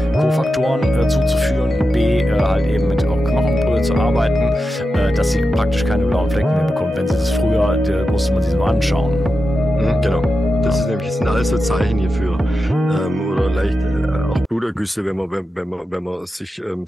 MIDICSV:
0, 0, Header, 1, 4, 480
1, 0, Start_track
1, 0, Tempo, 392157
1, 1011, Time_signature, 4, 2, 24, 8
1, 17694, End_track
2, 0, Start_track
2, 0, Title_t, "Vibraphone"
2, 0, Program_c, 0, 11
2, 0, Note_on_c, 0, 73, 74
2, 149, Note_off_c, 0, 73, 0
2, 170, Note_on_c, 0, 75, 78
2, 381, Note_off_c, 0, 75, 0
2, 410, Note_on_c, 0, 73, 68
2, 516, Note_off_c, 0, 73, 0
2, 534, Note_on_c, 0, 75, 93
2, 743, Note_off_c, 0, 75, 0
2, 772, Note_on_c, 0, 71, 80
2, 982, Note_off_c, 0, 71, 0
2, 1015, Note_on_c, 0, 73, 110
2, 1224, Note_off_c, 0, 73, 0
2, 1250, Note_on_c, 0, 75, 85
2, 1461, Note_off_c, 0, 75, 0
2, 1491, Note_on_c, 0, 75, 79
2, 1702, Note_off_c, 0, 75, 0
2, 1730, Note_on_c, 0, 73, 81
2, 2068, Note_off_c, 0, 73, 0
2, 2091, Note_on_c, 0, 71, 81
2, 2301, Note_off_c, 0, 71, 0
2, 2330, Note_on_c, 0, 73, 68
2, 2436, Note_off_c, 0, 73, 0
2, 2453, Note_on_c, 0, 73, 85
2, 2663, Note_off_c, 0, 73, 0
2, 2691, Note_on_c, 0, 71, 87
2, 2902, Note_off_c, 0, 71, 0
2, 2930, Note_on_c, 0, 73, 115
2, 3141, Note_off_c, 0, 73, 0
2, 3170, Note_on_c, 0, 71, 86
2, 3381, Note_off_c, 0, 71, 0
2, 3411, Note_on_c, 0, 71, 83
2, 3622, Note_off_c, 0, 71, 0
2, 3651, Note_on_c, 0, 73, 69
2, 3989, Note_off_c, 0, 73, 0
2, 4012, Note_on_c, 0, 75, 73
2, 4222, Note_off_c, 0, 75, 0
2, 4253, Note_on_c, 0, 73, 83
2, 4357, Note_off_c, 0, 73, 0
2, 4373, Note_on_c, 0, 75, 89
2, 4583, Note_off_c, 0, 75, 0
2, 4612, Note_on_c, 0, 71, 84
2, 4822, Note_off_c, 0, 71, 0
2, 4853, Note_on_c, 0, 73, 109
2, 5063, Note_off_c, 0, 73, 0
2, 5092, Note_on_c, 0, 75, 84
2, 5302, Note_off_c, 0, 75, 0
2, 5330, Note_on_c, 0, 75, 96
2, 5541, Note_off_c, 0, 75, 0
2, 5570, Note_on_c, 0, 73, 81
2, 5781, Note_off_c, 0, 73, 0
2, 5814, Note_on_c, 0, 71, 83
2, 6024, Note_off_c, 0, 71, 0
2, 6055, Note_on_c, 0, 70, 82
2, 6264, Note_off_c, 0, 70, 0
2, 6293, Note_on_c, 0, 71, 88
2, 6503, Note_off_c, 0, 71, 0
2, 6532, Note_on_c, 0, 70, 81
2, 6742, Note_off_c, 0, 70, 0
2, 6770, Note_on_c, 0, 73, 98
2, 6981, Note_off_c, 0, 73, 0
2, 7010, Note_on_c, 0, 71, 79
2, 7221, Note_off_c, 0, 71, 0
2, 7251, Note_on_c, 0, 71, 75
2, 7462, Note_off_c, 0, 71, 0
2, 7490, Note_on_c, 0, 73, 71
2, 7829, Note_off_c, 0, 73, 0
2, 7849, Note_on_c, 0, 75, 73
2, 8060, Note_off_c, 0, 75, 0
2, 8090, Note_on_c, 0, 73, 66
2, 8196, Note_off_c, 0, 73, 0
2, 8211, Note_on_c, 0, 75, 91
2, 8422, Note_off_c, 0, 75, 0
2, 8449, Note_on_c, 0, 71, 78
2, 8660, Note_off_c, 0, 71, 0
2, 8692, Note_on_c, 0, 73, 107
2, 8902, Note_off_c, 0, 73, 0
2, 8929, Note_on_c, 0, 75, 83
2, 9141, Note_off_c, 0, 75, 0
2, 9172, Note_on_c, 0, 75, 73
2, 9382, Note_off_c, 0, 75, 0
2, 9411, Note_on_c, 0, 73, 82
2, 9749, Note_off_c, 0, 73, 0
2, 9771, Note_on_c, 0, 71, 79
2, 9982, Note_off_c, 0, 71, 0
2, 10008, Note_on_c, 0, 73, 64
2, 10115, Note_off_c, 0, 73, 0
2, 10132, Note_on_c, 0, 73, 88
2, 10342, Note_off_c, 0, 73, 0
2, 10372, Note_on_c, 0, 71, 86
2, 10582, Note_off_c, 0, 71, 0
2, 10612, Note_on_c, 0, 73, 110
2, 10822, Note_off_c, 0, 73, 0
2, 10852, Note_on_c, 0, 71, 84
2, 11062, Note_off_c, 0, 71, 0
2, 11093, Note_on_c, 0, 71, 83
2, 11303, Note_off_c, 0, 71, 0
2, 11333, Note_on_c, 0, 73, 71
2, 11670, Note_off_c, 0, 73, 0
2, 11693, Note_on_c, 0, 75, 71
2, 11903, Note_off_c, 0, 75, 0
2, 11933, Note_on_c, 0, 73, 80
2, 12038, Note_off_c, 0, 73, 0
2, 12056, Note_on_c, 0, 75, 85
2, 12264, Note_off_c, 0, 75, 0
2, 12293, Note_on_c, 0, 71, 82
2, 12503, Note_off_c, 0, 71, 0
2, 12534, Note_on_c, 0, 73, 109
2, 12743, Note_off_c, 0, 73, 0
2, 12772, Note_on_c, 0, 75, 86
2, 12982, Note_off_c, 0, 75, 0
2, 13011, Note_on_c, 0, 75, 88
2, 13222, Note_off_c, 0, 75, 0
2, 13252, Note_on_c, 0, 73, 81
2, 13462, Note_off_c, 0, 73, 0
2, 13491, Note_on_c, 0, 71, 84
2, 13702, Note_off_c, 0, 71, 0
2, 13732, Note_on_c, 0, 70, 79
2, 13942, Note_off_c, 0, 70, 0
2, 13973, Note_on_c, 0, 71, 87
2, 14183, Note_off_c, 0, 71, 0
2, 14211, Note_on_c, 0, 70, 83
2, 14422, Note_off_c, 0, 70, 0
2, 17694, End_track
3, 0, Start_track
3, 0, Title_t, "Ambient pad"
3, 0, Program_c, 1, 92
3, 0, Note_on_c, 1, 49, 83
3, 0, Note_on_c, 1, 59, 77
3, 0, Note_on_c, 1, 63, 87
3, 2891, Note_off_c, 1, 59, 0
3, 2892, Note_off_c, 1, 63, 0
3, 2931, Note_on_c, 1, 68, 92
3, 2932, Note_on_c, 1, 58, 75
3, 6721, Note_off_c, 1, 49, 0
3, 6733, Note_off_c, 1, 58, 0
3, 6733, Note_off_c, 1, 68, 0
3, 6769, Note_on_c, 1, 49, 79
3, 6769, Note_on_c, 1, 59, 73
3, 6769, Note_on_c, 1, 63, 91
3, 10571, Note_off_c, 1, 63, 0
3, 10572, Note_off_c, 1, 59, 0
3, 10608, Note_on_c, 1, 58, 72
3, 10608, Note_on_c, 1, 68, 88
3, 14411, Note_off_c, 1, 58, 0
3, 14411, Note_off_c, 1, 68, 0
3, 14450, Note_on_c, 1, 59, 74
3, 14450, Note_on_c, 1, 63, 88
3, 17694, Note_off_c, 1, 49, 0
3, 17694, Note_off_c, 1, 59, 0
3, 17694, Note_off_c, 1, 63, 0
3, 17694, End_track
4, 0, Start_track
4, 0, Title_t, "808-style bass"
4, 0, Program_c, 2, 38
4, 0, Note_on_c, 2, 34, 109
4, 169, Note_on_c, 2, 51, 102
4, 188, Note_off_c, 2, 34, 0
4, 512, Note_off_c, 2, 51, 0
4, 1010, Note_on_c, 2, 35, 111
4, 2162, Note_off_c, 2, 35, 0
4, 2210, Note_on_c, 2, 35, 105
4, 2901, Note_off_c, 2, 35, 0
4, 2930, Note_on_c, 2, 34, 111
4, 3621, Note_off_c, 2, 34, 0
4, 3650, Note_on_c, 2, 34, 108
4, 4490, Note_on_c, 2, 37, 102
4, 4508, Note_off_c, 2, 34, 0
4, 4670, Note_on_c, 2, 34, 101
4, 4688, Note_off_c, 2, 37, 0
4, 4841, Note_off_c, 2, 34, 0
4, 4850, Note_on_c, 2, 34, 109
4, 5541, Note_off_c, 2, 34, 0
4, 6050, Note_on_c, 2, 34, 103
4, 6741, Note_off_c, 2, 34, 0
4, 6770, Note_on_c, 2, 35, 107
4, 7461, Note_off_c, 2, 35, 0
4, 7490, Note_on_c, 2, 34, 107
4, 7850, Note_on_c, 2, 51, 100
4, 7868, Note_off_c, 2, 34, 0
4, 8192, Note_off_c, 2, 51, 0
4, 8690, Note_on_c, 2, 35, 108
4, 9842, Note_off_c, 2, 35, 0
4, 9891, Note_on_c, 2, 35, 100
4, 10582, Note_off_c, 2, 35, 0
4, 10610, Note_on_c, 2, 34, 107
4, 11301, Note_off_c, 2, 34, 0
4, 11330, Note_on_c, 2, 34, 106
4, 12170, Note_on_c, 2, 37, 100
4, 12188, Note_off_c, 2, 34, 0
4, 12350, Note_on_c, 2, 34, 94
4, 12369, Note_off_c, 2, 37, 0
4, 12522, Note_off_c, 2, 34, 0
4, 12530, Note_on_c, 2, 34, 106
4, 13222, Note_off_c, 2, 34, 0
4, 13730, Note_on_c, 2, 34, 101
4, 14421, Note_off_c, 2, 34, 0
4, 14450, Note_on_c, 2, 35, 111
4, 15142, Note_off_c, 2, 35, 0
4, 15170, Note_on_c, 2, 34, 109
4, 15529, Note_on_c, 2, 51, 101
4, 15547, Note_off_c, 2, 34, 0
4, 15872, Note_off_c, 2, 51, 0
4, 16371, Note_on_c, 2, 35, 107
4, 17523, Note_off_c, 2, 35, 0
4, 17571, Note_on_c, 2, 35, 99
4, 17694, Note_off_c, 2, 35, 0
4, 17694, End_track
0, 0, End_of_file